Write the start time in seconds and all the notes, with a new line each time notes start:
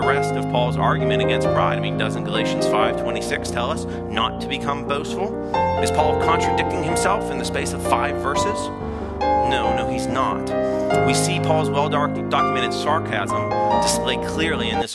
0.00 G#1 G#4 F5
0.29 C4
0.53 D#2
0.78 G3
1.00 C4 G4 D#5
1.23 D#4 C5
1.44 G#1 F4 D5
1.70 C4
1.93 G#2
2.16 F3
2.35 C4 D#4 C5
2.59 F4 G4 D#5
2.80 A#1 F4 D5
3.04 A#3
3.25 F2
3.48 F3
3.71 A#3
3.93 F4
4.15 A#1
4.39 A#3
4.62 A#2
4.87 G3
5.09 A#3
5.33 D4
5.52 F1 C5 A5
5.77 C4 A4 F5
5.99 C2 A#4 G5
6.22 F3 A4 F5
6.43 C4 A#4 G5
6.66 D#4
6.88 A#1 A#4 F5
7.13 D4
7.36 F2
7.62 F3
7.85 D4 F4 D5
8.12 F4
8.34 G1 D5 B5
8.59 D4
8.80 D2
9.01 G3
9.21 D4 C5 G#5
9.45 F4
9.64 C2 C5 G5
9.87 C4
10.09 G2
10.31 G3
10.50 C4 G4 D#5
10.72 D#4
10.90 G#1 G#4 F5
11.15 C4
11.38 G#2
11.63 G#3
11.90 C4
12.16 F4
12.38 G4 F5 D6
12.65 F4
12.88 G#2
13.09 A#2
13.29 G#2 D#5 C6
13.51 F4 C5 G#5
13.70 A#1 D5 A#5
13.93 A#3
14.15 F2
14.34 G#3
14.55 A#3
14.74 D4 A#4 G5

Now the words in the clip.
rest of Paul's argument against pride. I mean, doesn't Galatians 5:26 tell us not to become boastful? Is Paul contradicting himself in the space of 5 verses? No, no, he's not. We see Paul's well documented sarcasm displayed clearly in this